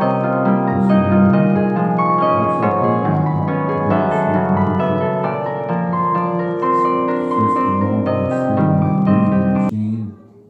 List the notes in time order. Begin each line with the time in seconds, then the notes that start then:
Already playing: F3 G3 A#3 F4 G4 A#5
0.01 C3 D#5
0.23 F4
0.45 G3 A#3
0.67 A#5
0.89 A#3 D#4 D#5
1.11 F4
1.33 A#2 D#5
1.55 G#4
1.76 F3 G#3
1.98 C#6
2.18 A#3 C#4
2.22 D#5
2.42 G#4
2.62 G#2 C#5
2.83 G#4
3.04 D#3 F#3
3.26 B5
3.47 B3 C#4 C#5
3.69 G#4
3.90 F#2 E5
4.11 A4
4.34 C#3 F#3
4.57 B5
4.79 B3 E5
5.00 A4
5.23 A#2 D5
5.46 A#4
5.68 F3 A#3
5.93 C6
6.14 F3 D5
6.39 A#4
6.62 C4 C6
6.85 D5
7.08 D4 A#4
7.31 C6
7.56 C4 D5
7.81 A#4
8.06 C3 D#5
8.31 G4
8.57 D#3 G3
8.82 D6
9.06 C4 D#5
9.31 G4
9.55 D4 D6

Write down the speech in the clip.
them. Let's remember that. Also, too, I talked to Brother Steve Mosier, and uh, Sister Norma is still on that breathing machine,